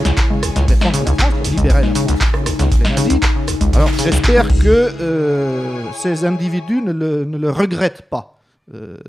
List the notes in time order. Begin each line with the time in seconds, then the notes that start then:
Already playing: C#3 E3 G#3 E4 G#4 C#5 G#5
0.05 C#2, snare, closed hi-hat, shaker
0.17 C#2, kick, snare, clap, closed hi-hat, shaker
0.30 C#3, low conga
0.43 C#2, cross-stick, closed hi-hat, open hi-hat, shaker
0.56 C#2, snare, closed hi-hat, low conga, shaker
0.68 D#4, kick, closed hi-hat, shaker
0.81 snare, low conga
0.94 C#3, closed hi-hat, open hi-hat, shaker
1.07 C#2, closed hi-hat, shaker
1.19 C#2, kick, snare, clap, closed hi-hat, shaker
1.32 C#3, snare
1.44 C#2, closed hi-hat, open hi-hat, shaker
1.58 C#2, kick, closed hi-hat, low conga, shaker
1.70 C#2, kick, closed hi-hat, shaker
1.83 snare, low conga
1.95 C#3, closed hi-hat, open hi-hat, shaker
2.08 C#2, snare, closed hi-hat, shaker
2.20 C#2, kick, snare, clap, closed hi-hat, shaker
2.34 C#3, cross-stick, closed hi-hat
2.46 C#2, cross-stick, closed hi-hat, open hi-hat, shaker
2.59 C#2, snare, closed hi-hat, shaker
2.72 kick, closed hi-hat, shaker
2.85 snare, closed hi-hat, low conga
2.97 C#3, closed hi-hat, open hi-hat, shaker
3.10 C#2, closed hi-hat, shaker
3.22 C#2, kick, snare, clap, closed hi-hat, shaker
3.36 C#3
3.47 C#2, cross-stick, closed hi-hat, open hi-hat, shaker
3.61 C#2, kick, closed hi-hat, low conga, shaker
3.73 kick, snare, closed hi-hat, shaker
3.80 snare, closed hi-hat
3.86 snare, clap, closed hi-hat
3.93 snare, closed hi-hat
3.99 C#3, closed hi-hat, open hi-hat, shaker
4.12 C#2, snare, closed hi-hat, shaker
4.24 C#2, kick, clap, closed hi-hat, shaker
4.37 C#3, closed hi-hat, low conga
4.50 C#2 E4, kick, crash
4.57 G#4
4.91 C#5
4.98 G#5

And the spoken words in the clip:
pour, pour, défendre la France, pour libérer la France contre les nazis. Alors j'espère que ces individus ne le, ne le regrettent pas,